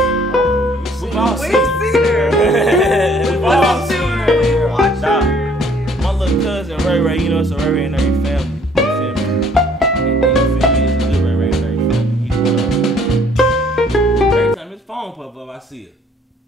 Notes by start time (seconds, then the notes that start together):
Already playing: G1 G3 A#3 D4 F4 C5
0.34 B4
0.45 C#2, brush sweep
0.85 snare, hi-hat pedal
1.11 G#3 B3 D#4 F4, snare
1.25 snare, hi-hat pedal
1.51 C5, snare
1.64 D#2, brush sweep
1.95 A#4
2.04 snare, hi-hat pedal
2.31 G3 A#3 D4 F4 G#4, snare
2.43 D2
2.72 G4
2.84 D#2, brush sweep
3.24 snare, hi-hat pedal
3.50 F4, snare
3.62 D5, snare, hi-hat pedal
3.89 C5, snare, ride
4.02 G#1, brush sweep
4.28 A#4
4.41 A#1, snare, hi-hat pedal
4.79 C2 G4, snare
5.06 A3 C4 D4 F#4 G#4, muted upright bass stroke
5.21 D2, brush sweep, snare
5.60 B1, snare, hi-hat pedal
5.87 snare
5.99 C2, snare
6.25 G#3 C#4 D#4 F4 A#4, snare
6.38 C#2, brush sweep, snare
6.78 D#2 G#3 C#4 D#4 F4 A#4, snare, hi-hat pedal
7.17 F2, snare
7.57 D#2 G3 C#4 D#4 F4 A#4, brush sweep, snare
7.97 C#2 G3 C#4 D#4 F4 C#5, snare, hi-hat pedal
8.24 snare
8.36 D#2, snare
8.63 muted upright bass stroke, kick
8.75 G#2 G#3 C4 D#4 G4 A#4 D#5, brush sweep, snare
9.15 G2 G#3 C4 D#4 G4 C5, snare, hi-hat pedal
9.41 muted upright bass stroke, snare
9.54 D#2 F5, snare
9.81 E5, muted upright bass stroke, snare
9.93 C2 A#3 C#4 E4 G4 C5, brush sweep, snare
10.23 C5
10.33 A#1 C#5, snare, hi-hat pedal
10.61 E5, snare, ride
10.73 C#2, hi-hat pedal
10.87 snare
10.99 snare
11.12 F2 G#3 C4 D#4 G4 A#4, brush sweep, snare
11.51 D#2, snare, hi-hat pedal
11.77 G#3 C4 D#4 G4 C5
11.90 A#2, snare
12.30 A2 G3 C#4 E4 F#4 B4, snare
12.45 snare
12.57 snare
12.68 C#3, snare, hi-hat pedal
12.84 snare
12.95 G#3 C4 D4 F4 A#4, muted upright bass stroke, snare
13.09 A#2, snare
13.36 C5, kick, crash
13.47 D#2, brush sweep, snare
13.78 A#4
13.86 A#1 A#3 D4 F4 G4, snare, hi-hat pedal
13.95 G#4
14.16 snare
14.21 G4
14.27 G#1, snare
14.32 A#4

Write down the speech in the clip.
seen No, oh, we We've all We've seen her. seen her. her. We've We've all listened to seen her. her. We've Yeah. watched Dog. her. We've her. My little cousin Ray Ray, you know, it's a Ray Ray and Ray family. You feel me? And, and you feel me? It's a good Ray Ray and Ray family. He's one of them. Every time his phone pop up, I see it.